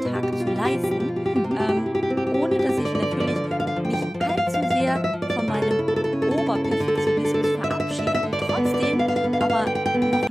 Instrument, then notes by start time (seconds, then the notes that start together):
nylon-string guitar
0.05 B2
0.15 G4
0.23 G4
0.33 G4
0.40 F4
0.47 G4
0.56 G4
0.65 G4
0.74 F3
0.83 G4
0.91 G4
1.00 G4
1.08 F4
1.16 G4
1.26 G4
1.36 G4
1.44 C3
1.51 G4
1.60 G4
1.69 G4
1.77 E4
1.86 G4
1.95 G4
2.03 G4
2.10 C4
2.17 G4
2.27 G4
2.34 G4
2.42 E4
2.51 G4
2.59 G4
2.69 G4
2.77 D3
2.85 D5
2.95 D5
3.02 D5
3.11 F3
3.20 D5
3.27 D5
3.36 D5
3.44 F3
3.51 F5
3.60 F5
3.67 F5
3.76 F3
3.85 G5
3.93 G5
4.02 G5
4.14 F3
4.21 F5
4.29 F5
4.37 F5
4.47 F3
4.54 F5
4.62 F5
4.70 F5
4.80 F3
4.87 E5
4.95 E5
5.04 E5
5.13 F3
5.22 D5
5.30 D5
5.39 D5
5.48 C#3
5.54 A4
5.62 A4
5.71 A4
5.79 E4
5.88 A4
5.96 A4
6.04 A4
6.13 C#4
6.22 A4
6.31 A4
6.38 A4
6.46 E4
6.55 A4
6.64 A4
6.71 A4
6.80 D3
6.88 A4
6.97 A4
7.07 A4
7.17 D4
7.25 A4
7.34 A4
7.44 A4
7.54 D4
7.64 E5
7.71 E5
7.80 E5
7.91 D4
7.99 E5
8.07 E5
8.15 E5
8.23 D3
8.33 D5
8.42 D5
8.49 D5
8.57 B3
8.65 D5
8.74 D5
8.83 D5
8.93 B3
8.99 F5
9.08 F5
9.16 F5
9.24 B3
9.33 F5
9.41 F5
9.50 F5
9.59 D3
9.67 G5
9.75 G5
9.86 G5
9.94 B3
10.02 G5
10.13 G5
10.23 G5